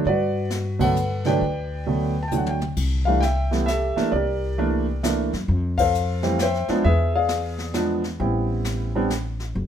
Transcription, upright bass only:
0.05 G2
1.41 D2
2.77 C2
3.97 muted upright bass stroke
4.12 C2
5.33 F#2
5.48 F2
6.69 muted upright bass stroke
6.84 E2
8.20 A1
9.55 F#1

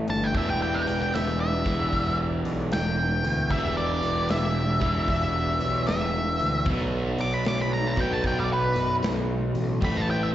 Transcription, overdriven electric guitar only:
Already playing: A2 E3 A3
0.33 E2 B2 E3
1.64 E2 B2 E3
3.49 E2 B2 E3
4.81 E2 B2 E3
6.66 B2 F#3 B3
7.96 B2 F#3 B3
9.81 A2 E3 A3

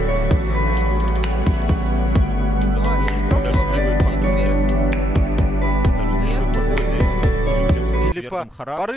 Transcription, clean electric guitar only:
0.08 C#5
0.55 B4
2.85 B4
3.31 C#5
3.54 B4
3.78 D5
4.24 C#5
5.62 B4
6.54 A4
7.00 B4
7.23 A4
7.47 C#5
7.93 B4

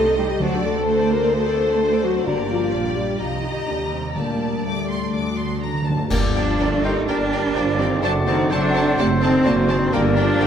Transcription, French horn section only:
Already playing: A4
0.18 G4
0.41 F#4
0.65 A4
1.11 A#4
1.36 A4
2.04 F#4
2.27 D4
2.51 F4
2.96 G4
3.20 F4
3.44 D#4
3.68 D4
3.92 C4
4.16 A#3
4.65 A3
6.10 A#3 D4
8.03 C4
9.92 A#3 D4

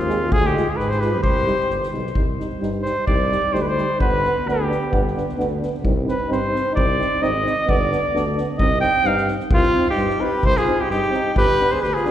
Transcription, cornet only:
Already playing: F4
0.32 G#4
0.47 G4
0.69 G#4
0.77 B4
0.90 C5
1.00 B4
1.23 C5
2.83 C5
3.07 D5
3.53 C5
3.62 B4
3.68 C5
4.01 B4
4.48 G4
6.10 B4
6.33 C5
6.75 D5
7.23 D#5
7.70 D5
8.57 D#5
8.81 G5
9.07 F5
9.54 F4
9.90 G4
10.20 B4
10.45 C5
10.57 G#4
10.80 G4
10.91 G4
11.38 B4
11.72 C5
11.81 B4
11.94 G#4

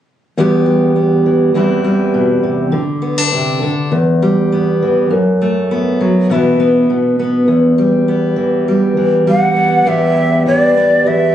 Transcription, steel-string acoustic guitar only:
0.37 E2 E3 G3 B3 G4
0.66 G3
0.96 B3
1.26 E3
1.54 E2 E3 G3 C4 E4
1.84 G3
2.14 B2
2.43 C3
2.72 D3
3.02 B3
3.18 D4
3.32 C3
3.62 D3
3.92 E2
4.22 G3
4.52 B3
4.82 E3
5.11 F#2
5.42 A3
5.71 B3
6.01 F#3
6.29 B2 E3 B3 E4
6.60 B3
6.90 B2
7.19 B3
7.48 E2
7.78 G3
8.08 B3
8.36 E3
8.68 G3
8.97 E3
9.27 G3
9.56 B3
9.86 E2 G4
10.46 E3
10.77 B3
11.06 E2 E4

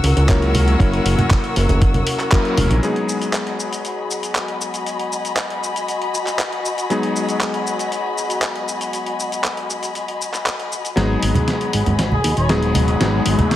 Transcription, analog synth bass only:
0.04 C#2
0.17 C#2
0.80 F#1
1.05 F#1
1.57 F#1
1.70 F#1
2.58 E1
2.71 A#1
10.97 G#1
11.23 G#1
11.74 G#1
11.87 G#1
12.24 D#2
12.37 D#1
13.01 G#1
13.26 G#1

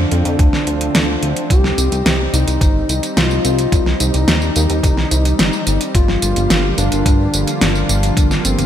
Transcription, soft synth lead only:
Already playing: D4
1.50 G4
2.34 D#4
3.17 F4
4.00 D#4
5.95 F4
6.78 D4
7.62 D4
8.45 C4

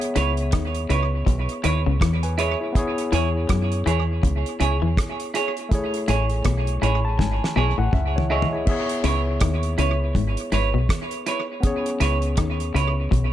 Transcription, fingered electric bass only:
0.17 C#2
0.53 D#2
0.90 C#2
1.27 B1
1.65 D#2
1.87 C#2
2.02 E2
3.13 E2
3.50 F#2
3.87 E2
4.24 C#2
4.61 C#2
4.82 E2
6.09 A1
6.46 B1
6.83 A1
7.19 G#1
7.57 B1
7.78 A1
7.93 C#2
9.04 C#2
9.41 D#2
9.78 C#2
10.15 G#1
10.52 G#1
10.74 B1
12.01 C#2
12.38 D#2
12.75 C#2
13.12 B1

